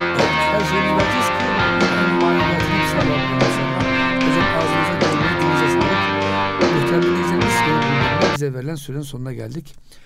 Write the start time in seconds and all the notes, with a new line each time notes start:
Already playing: F1 F2 F3 C4 C5
0.18 D#2 D#3 D#4, snare, ride, tambourine
0.60 ride, tambourine
0.98 G1 G2 G3, kick, ride, tambourine
1.40 ride, tambourine
1.58 F1 F2 F3, kick
1.80 snare, ride, tambourine
2.20 ride
2.39 D#2 D#3 D#4, kick
2.59 D5, kick, ride, tambourine
2.99 C2 C3 C4, kick, ride, tambourine
3.39 snare, ride, tambourine
3.80 C2 C3 C4, kick, ride, tambourine
4.21 ride, tambourine
4.40 G1 G2 G3, kick
4.61 ride, tambourine
5.01 snare, ride, tambourine
5.21 F1 F2 F3, kick
5.41 ride, tambourine
5.80 G1 G2 G3 A#4 D5, kick, ride, tambourine
6.20 ride, tambourine
6.61 F1 F2 F3, snare, ride, tambourine
7.01 ride, tambourine
7.40 A#1 A#2 A#3, kick, ride, tambourine
7.82 ride, tambourine
8.01 G1 G2 G3, kick
8.21 snare, ride, tambourine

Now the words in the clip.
Evet. Her şeyimizi vereceğiz ki o ilmin, Amin. maneviyatın hepsini alabilelim inşallah. Hocam ağzınıza, gönlünüze, dilinize sağlık. Muhterem dinleyicilerimiz gönül gündeminde bize verilen sürenin sonuna geldik.